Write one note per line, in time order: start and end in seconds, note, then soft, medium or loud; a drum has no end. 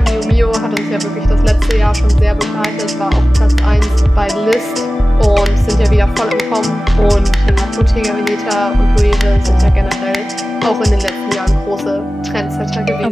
0.00 4.07 D3 soft
0.00 4.02 E3 medium
0.00 4.08 E3 medium
0.00 0.98 F#3 medium
0.00 4.02 D4 medium
0.00 0.27 F#4 medium
0.00 11.57 D5 medium
0.06 0.45 E5 medium
0.06 cross-stick medium
0.06 shaker medium
0.22 shaker soft
0.31 0.44 E1 loud
0.31 11.52 E4 medium
0.31 kick loud
0.54 1.69 A3 medium
0.54 shaker medium
0.77 finger snap loud
1.00 shaker medium
1.24 1.70 E1 medium
1.47 kick loud
1.47 shaker medium
1.62 cross-stick soft
1.62 shaker soft
1.71 1.88 G1 medium
1.71 finger snap loud
1.86 2.17 B1 loud
1.86 kick medium
1.94 shaker medium
2.09 shaker soft
2.18 2.32 E1 loud
2.18 kick loud
2.41 3.56 A3 medium
2.41 cross-stick medium
2.41 shaker medium
2.64 finger snap loud
2.79 shaker soft
2.88 shaker medium
3.12 4.04 B1 medium
3.12 cross-stick soft
3.35 4.25 D4 medium
3.35 kick medium
3.35 shaker medium
3.49 shaker soft
3.58 4.25 E4 medium
3.58 finger snap loud
3.74 kick loud
3.79 4.43 G4 medium
3.79 cross-stick medium
3.79 shaker medium
3.92 4.53 A4 soft
3.97 shaker soft
4.06 4.19 E1 medium
4.06 11.52 B3 medium
4.06 11.52 G5 medium
4.06 kick loud
4.29 5.44 E4 medium
4.29 shaker soft
4.53 finger snap loud
4.76 5.90 B3 medium
4.76 shaker soft
4.99 5.45 E1 medium
5.23 kick loud
5.23 shaker medium
5.37 5.61 D5 medium
5.37 cross-stick soft
5.37 shaker soft
5.46 5.63 G1 medium
5.46 finger snap loud
5.61 5.92 B1 loud
5.61 kick medium
5.69 6.62 E3 medium
5.69 shaker soft
5.85 shaker soft
5.93 6.07 E1 loud
5.93 kick loud
6.17 cross-stick medium
6.17 shaker medium
6.31 6.56 B4 medium
6.40 finger snap loud
6.55 shaker soft
6.63 7.78 E3 medium
6.63 shaker medium
6.87 7.23 E1 medium
6.87 cross-stick soft
7.10 kick medium
7.10 shaker medium
7.25 7.35 E1 loud
7.25 shaker soft
7.34 7.47 G1 medium
7.34 finger snap loud
7.48 7.95 G4 medium
7.48 kick loud
7.57 8.72 A3 medium
7.57 cross-stick medium
7.57 shaker soft
7.73 shaker soft
7.81 7.94 E1 loud
7.81 kick loud
8.04 shaker medium
8.27 finger snap medium
8.51 shaker medium
8.74 9.20 E1 loud
8.98 kick loud
8.98 shaker medium
9.13 cross-stick medium
9.13 shaker soft
9.21 9.37 G1 medium
9.21 finger snap medium
9.36 9.67 B1 loud
9.36 kick medium
9.45 10.59 F#3 medium
9.45 shaker medium
9.59 shaker soft
9.68 9.82 E1 loud
9.68 kick loud
9.91 finger snap medium
9.91 cross-stick medium
9.91 shaker medium
10.15 finger snap loud
10.29 shaker soft
10.38 shaker medium
10.62 11.75 B3 medium
10.62 cross-stick soft
10.85 kick medium
10.85 shaker medium
11.00 shaker soft
11.08 finger snap loud
11.32 cross-stick medium
11.32 shaker medium
11.47 11.55 G1 loud
11.47 shaker soft
11.56 13.07 E2 medium
11.56 13.07 D3 medium
11.56 13.07 G3 medium
11.56 13.07 E5 medium
11.56 13.07 F#5 medium
11.79 12.93 D4 soft
11.79 cabasa medium
12.26 cabasa medium
12.72 cabasa medium
12.87 13.07 D5 medium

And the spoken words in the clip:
Mio Mio hat uns ja wirklich das letzte Jahr schon sehr begleitet, war auch Platz eins bei List und sind ja wieder voll im Kommen. Und ja, Bottega Veneta und Loewe sind ja generell auch in den letzten Jahren große Trendsetter gewesen.